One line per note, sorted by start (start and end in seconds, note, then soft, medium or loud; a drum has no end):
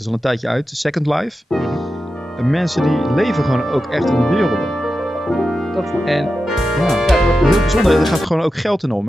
1.50 2.74 F2 soft
1.50 2.75 F3 soft
1.50 2.77 A#3 soft
1.50 2.78 D#4 soft
1.50 2.77 F4 medium
1.50 2.78 G4 soft
1.50 2.13 A#4 medium
1.50 2.76 C5 medium
1.50 2.77 D#5 medium
2.14 2.77 A#4 soft
2.14 2.76 D5 medium
2.76 3.96 F2 soft
2.76 3.98 F3 soft
2.76 4.00 A#3 soft
2.76 4.02 C4 soft
2.76 4.02 A4 medium
2.76 3.28 C5 medium
2.76 4.02 D5 medium
2.80 4.05 D4 soft
2.80 4.06 A4 soft
3.29 4.03 A#4 medium
3.29 4.02 C5 medium
3.97 5.25 F2 soft
3.97 5.28 F3 soft
4.02 5.29 A#3 soft
4.02 5.30 C4 soft
4.02 5.30 A4 medium
4.02 4.53 C5 medium
4.02 5.30 D5 medium
4.06 5.31 D4 soft
4.06 5.32 A4 soft
4.54 5.28 A#4 medium
4.54 5.30 C5 medium
4.83 5.05 A#4 soft
4.99 5.23 C5 soft
5.15 5.37 D5 soft
5.27 6.55 F2 soft
5.27 5.92 F3 soft
5.27 6.57 G4 medium
5.27 5.81 A#4 medium
5.27 6.57 D#5 medium
5.27 6.57 F5 medium
5.32 6.58 A#3 soft
5.32 6.59 D#4 soft
5.37 6.60 G4 soft
5.81 6.57 A#4 medium
5.81 6.57 D5 medium
5.93 6.57 F3 soft
5.93 6.57 G3 soft
5.93 6.58 F4 soft
5.93 6.25 D5 soft
6.16 6.31 D#5 soft
6.26 6.44 D5 soft
6.36 6.52 C5 soft
6.47 6.76 G#3 medium
6.47 6.76 D4 medium
6.47 6.75 F4 medium
6.47 6.62 A#4 soft
6.47 6.76 A#4 medium
6.57 7.05 A#1 medium
6.57 kick soft
6.57 open hi-hat soft
6.78 7.09 A#3 medium
6.78 7.09 F4 medium
6.78 7.09 G#4 medium
6.78 7.09 D5 loud
6.89 closed hi-hat soft
7.08 7.19 A1 medium
7.08 7.39 A#3 medium
7.08 7.39 F4 medium
7.08 7.39 G#4 medium
7.08 7.39 C5 medium
7.08 kick medium
7.08 ride medium
7.20 7.68 F1 medium
7.41 7.51 F3 medium
7.41 7.72 G#3 medium
7.41 7.51 A#3 soft
7.41 7.52 D4 soft
7.41 7.71 D4 medium
7.41 7.71 F4 medium
7.41 7.52 G#4 medium
7.41 7.71 A#4 medium
7.52 cross-stick medium
7.52 closed hi-hat soft
7.72 7.83 E2 medium
7.72 7.80 F3 medium
7.72 7.80 A#3 medium
7.72 7.80 G#4 medium
7.72 open hi-hat soft
7.76 7.80 D4 medium
7.84 8.25 D#2 medium
7.84 8.02 D#3 soft
7.84 8.02 A#3 soft
7.84 8.02 C#4 soft
7.84 8.15 C#4 medium
7.84 8.02 G4 medium
7.84 kick soft
7.84 open hi-hat soft
7.88 8.15 D#3 medium
7.88 8.15 A#3 medium
7.88 8.15 G4 medium
8.04 snare soft
8.15 closed hi-hat soft
8.19 8.25 D#3 medium
8.19 8.25 A#3 medium
8.19 8.25 C#4 medium
8.19 8.25 G4 medium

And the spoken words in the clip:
is al een tijdje uit, Second Life. Mm -hmm. Mensen die leven gewoon ook echt in die werelden. Dat, en ja, ja dat... heel bijzonder. Er gaat gewoon ook geld in om.